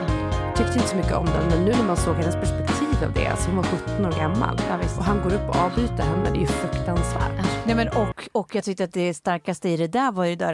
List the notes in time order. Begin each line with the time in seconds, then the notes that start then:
0.08 G#1 D#3 G#3 C4 D#4 C5, kick, closed hi-hat, tambourine
0.20 F#1
0.31 D#3 G#3 C4 D#4 F4, kick, closed hi-hat, tambourine
0.55 F1 F3 A#3 C#4 F4, kick, closed hi-hat, tambourine
0.78 G#3 C4 D#4 F4 G#4 C5, snare, clap, closed hi-hat, tambourine
1.03 A#1, kick, closed hi-hat, tambourine
1.15 C2
1.26 C#2 G#3 F4 C#5, kick, closed hi-hat, tambourine
1.39 snare
1.49 G#1 D#4, kick, snare, closed hi-hat, tambourine
1.73 G#3 C#4 F4 G#4 C#5, snare, clap, closed hi-hat, tambourine
1.97 F#1 A#3 C#4 F#4 C#5, kick, closed hi-hat, tambourine
2.09 F#1
2.21 D#4, closed hi-hat
2.45 F1, kick, closed hi-hat, tambourine
2.68 A#3 C#4 F#4 A#4 C#5, snare, clap, closed hi-hat, tambourine
2.92 A#1, kick, closed hi-hat, tambourine
3.04 G1
3.16 G#1 G#3 F#4 C#5, kick, crash, tambourine
3.29 snare
3.39 F#1 C#4, kick, closed hi-hat, tambourine
3.63 G#3 C#4 F#4 G#4 A#4 D#5, snare, clap, closed hi-hat, tambourine
3.76 closed hi-hat
3.86 A#1 D#4, closed hi-hat, tambourine
3.99 G#1
4.11 F#1 F#3 G#3 F4 C#5, closed hi-hat, tambourine
4.34 A#1, closed hi-hat, tambourine
4.58 F#3 G#3 C#4 F4 F#4 G#4 C#5 D#5, snare, clap, closed hi-hat, tambourine
4.82 G#1, kick, closed hi-hat, tambourine
4.95 C2
5.06 C#2 C3 F4 C#5, kick, closed hi-hat, tambourine
5.29 C2 D#4, kick, snare, closed hi-hat, tambourine
5.53 C3 C#4 F4 G#4 C5 C#5 F5, snare, clap, closed hi-hat, tambourine
5.77 C#2 F4, kick, closed hi-hat, tambourine
5.90 A#1
6.01 G#1 C3 F4 G#4 C#5, kick, closed hi-hat, tambourine
6.25 C#2, kick, closed hi-hat
6.48 C3 C#4 D#4 F4 G#4 C5 C#5 F5, snare, clap, closed hi-hat, tambourine
6.61 closed hi-hat
6.72 C2, kick, closed hi-hat, tambourine
6.86 A1
6.96 A#1 A#3 G#4 C#5, kick, closed hi-hat, tambourine
7.10 snare
7.20 G#1 C#4, kick, closed hi-hat, tambourine
7.43 A#3 C#4 G#4 A#4 C#5 F5, snare, clap, closed hi-hat, tambourine
7.57 closed hi-hat
7.67 C2 D#4, closed hi-hat, tambourine
7.91 A#1 A#3 F4 G#4 C#5, closed hi-hat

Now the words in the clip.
Ja. Tyckte inte så mycket om den men nu när man såg hennes perspektiv av det, alltså hon var 17 år gammal Ja, och han går upp och avbryter henne, det är ju fruktansvärt. Nej, men och, och jag tyckte att det starkaste i det där var ju där